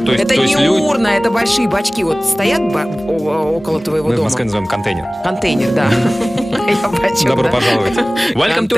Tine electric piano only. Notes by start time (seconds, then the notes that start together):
Already playing: A#3
0.00 G#3 F4
0.08 C5 C#5
2.39 G3 F4
2.45 G#3 G4
2.49 C5 D#5
4.53 A#5
4.71 G#5
4.86 G5
5.05 F5
5.20 D#5
5.49 A#3 F4
5.55 G#3 C5
5.62 C#5
7.90 A#3 F4
7.97 G#4 C5
8.04 C#5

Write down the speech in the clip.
та- то есть- это то есть не люди- урна, это большие бачки. Вот стоят ба- около твоего Мы в дома. Москве называем контейнер. Контейнер, да. Добро пожаловать. Welcome to.